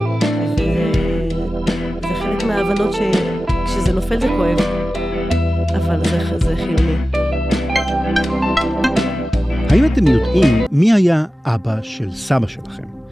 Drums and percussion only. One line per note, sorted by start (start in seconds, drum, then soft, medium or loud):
0.21 snare loud
0.21 ride medium
0.57 kick medium
0.57 ride medium
0.94 kick loud
0.94 ride medium
1.30 ride medium
1.67 snare loud
1.67 ride medium
2.03 ride medium
2.40 ride medium
2.76 ride medium
3.13 snare loud
3.13 ride medium
3.49 kick medium
3.49 ride medium
3.86 kick loud
3.86 ride medium
4.22 ride medium
4.58 snare loud
4.58 ride medium
4.95 ride medium
5.31 ride medium
5.68 ride medium
6.04 snare loud
6.04 ride medium
6.41 kick medium
6.41 ride medium
6.78 kick loud
6.78 ride medium
7.15 ride medium
7.51 snare loud
7.51 ride medium
7.88 ride medium
8.24 ride medium
8.61 ride medium
8.96 snare loud
8.96 ride medium
9.33 kick medium
9.33 ride medium
9.70 kick loud
9.70 ride medium
10.06 ride medium
10.42 snare loud
10.42 ride medium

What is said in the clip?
וזה חלק מההבנות שכשזה נופל זה כואב, אבל זה, זה חיוני. האם אתם יודעים מי היה אבא של סבא שלכם?